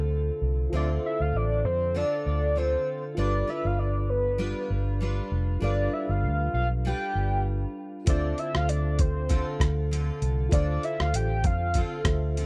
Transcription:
Already playing: D2 D3 C4 F4 A4 C5 E5
0.41 C2
0.70 D2 D3 F4 A4 C5
0.74 C4 F4 A4 D5 E5
1.06 E5
1.20 D2 F5
1.33 A1 D5
1.65 F2 C5
1.94 D3 C4 F4 A4 D5
2.26 D2 D5
2.56 D3 C4 F4 A4 C5
3.15 G1 G3 D4 F4 A4 B4
3.19 D5
3.47 D4 F4 B4 E5
3.65 G1 F5
3.79 D5
4.10 B4
4.38 G3 D4 F4 B4
4.70 G1
5.00 G3 D4 F4 B4
5.32 F1
5.60 G1 G3 D4 F4 A4 B4 D5
5.65 F5
5.93 E5
6.09 G1 F5
6.23 D2
6.54 B1 F5
6.85 G3 D4 F4 B4 G5
7.15 G1
8.05 D2 D3 C4 F4 A4 C5, kick, closed hi-hat
8.09 D5 E5
8.38 E5, closed hi-hat
8.55 D2 F5, cross-stick
8.69 D5, closed hi-hat
8.99 C5, kick, closed hi-hat
9.29 D3 C4 F4 A4, kick, closed hi-hat
9.60 D2, kick, cross-stick, closed hi-hat
9.91 D3 C4 F4 A4, closed hi-hat
10.22 C2, closed hi-hat
10.49 D2 D3 C4 F4 A4 C5 D5, kick, closed hi-hat
10.53 F4 A4 F5
10.83 E5, closed hi-hat
11.00 D2 F5, cross-stick
11.13 A1 G5, closed hi-hat
11.44 F2 F5, kick, closed hi-hat
11.74 D3 C4 F4 A4, kick, closed hi-hat
12.04 D2 F4 A4 C5 E5, kick, cross-stick, closed hi-hat
12.37 D3 C4 F4 A4, closed hi-hat

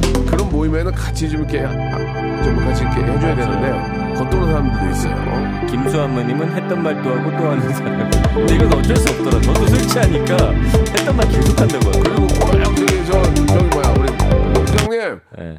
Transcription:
Already playing: E1
0.03 G4, snare, closed hi-hat
0.15 B4, closed hi-hat, high tom
0.27 B1
0.33 high bongo
0.39 closed hi-hat
0.50 A1 C3 G5
0.57 G3
0.63 A3
0.93 E4
1.56 A4
2.41 A1
4.31 G1 D3
4.43 F4
4.50 B3
4.67 G4
4.94 F4
5.03 F4
5.27 G4
5.62 F4
5.86 G4
6.39 C4
6.54 E4
8.12 A1 C3, closed hi-hat
8.24 kick, high bongo
8.36 A4
8.42 A3
8.48 G1, closed hi-hat
8.60 E4, kick
8.72 high bongo
8.84 D2, closed hi-hat
8.96 A4, kick, closed hi-hat
9.08 clap, closed hi-hat, high bongo
9.19 E4
9.31 A1, kick, closed hi-hat
9.43 closed hi-hat
9.55 A4, closed hi-hat, high bongo
9.67 A2, kick, closed hi-hat
9.75 E4, closed hi-hat
9.79 closed hi-hat
9.83 closed hi-hat
9.91 closed hi-hat, high bongo
10.03 A1, kick, closed hi-hat
10.15 A4
10.27 closed hi-hat
10.38 G1 E4, kick, closed hi-hat, high bongo
10.74 D2 A4, kick, closed hi-hat, high bongo
10.86 closed hi-hat
10.98 E4, clap, closed hi-hat
11.10 kick
11.22 A1, closed hi-hat, high bongo
11.34 A4, closed hi-hat
11.42 kick, closed hi-hat
11.46 closed hi-hat
11.50 closed hi-hat
11.57 A2 E4, closed hi-hat, high bongo
11.70 closed hi-hat
11.81 kick, closed hi-hat
11.93 G1 D3 G4, closed hi-hat
12.05 high bongo
12.10 F4
12.17 D4, kick
12.29 F1, closed hi-hat
12.35 B3, closed hi-hat
12.41 closed hi-hat, high bongo
12.47 closed hi-hat
12.53 G4, kick
12.64 B1, closed hi-hat
12.76 D4, closed hi-hat
12.89 kick, clap, closed hi-hat, high bongo
13.12 G1 G4, closed hi-hat
13.24 kick, closed hi-hat, high bongo
13.36 D4, closed hi-hat
13.48 G2, closed hi-hat
13.60 kick
13.72 G4, closed hi-hat, high bongo
13.84 C2, closed hi-hat
13.96 G4, kick
14.04 C4, closed hi-hat, high bongo
14.20 G1, closed hi-hat
14.29 E4 C5, kick
14.55 E2 G4, closed hi-hat, high bongo
14.67 kick, closed hi-hat
14.70 kick
14.73 kick
14.76 kick
14.79 kick, clap, closed hi-hat
14.82 kick
14.85 kick

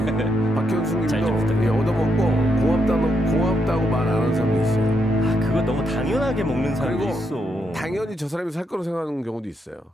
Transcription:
Already playing: A1 A2 C4 E4 A4 E5
7.29 A1 A2

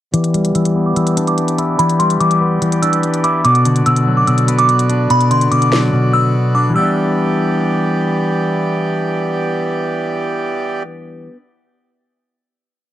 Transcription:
0.14 E3 B3 G4 D5 D6, closed hi-hat
0.24 closed hi-hat
0.34 G3, closed hi-hat
0.45 closed hi-hat
0.55 E3 E6, closed hi-hat
0.65 closed hi-hat
0.76 B3
0.86 D6
0.96 E3 E6, closed hi-hat
1.07 closed hi-hat
1.17 D4, closed hi-hat
1.27 D6, closed hi-hat
1.38 closed hi-hat
1.48 closed hi-hat
1.58 E4, closed hi-hat
1.79 E3 B5, closed hi-hat
1.90 closed hi-hat
1.99 G3 C6, closed hi-hat
2.10 closed hi-hat
2.20 E3 D6, closed hi-hat
2.31 closed hi-hat
2.41 B3
2.62 E3, closed hi-hat
2.72 closed hi-hat
2.82 D4 E6, closed hi-hat
2.93 closed hi-hat
3.03 closed hi-hat
3.14 closed hi-hat
3.24 E4 D6, closed hi-hat
3.44 B2 D3 F#4 D6, closed hi-hat
3.55 closed hi-hat
3.65 D3, closed hi-hat
3.76 closed hi-hat
3.86 B2 E6, closed hi-hat
3.96 closed hi-hat
4.07 F#3
4.17 D6
4.27 B2 E6, closed hi-hat
4.38 closed hi-hat
4.48 B3, closed hi-hat
4.59 D6, closed hi-hat
4.69 closed hi-hat
4.79 closed hi-hat
4.89 D4, closed hi-hat
5.10 B2 B5, closed hi-hat
5.21 closed hi-hat
5.31 D3 C6, closed hi-hat
5.41 closed hi-hat
5.51 B2 D6, closed hi-hat
5.62 closed hi-hat
5.72 F#3, finger snap, snare
5.93 B2
6.13 B3 E6
6.55 D4 D6
6.70 E3
6.74 E3 G3 B3 G4 D5 E6
6.78 B3 D4

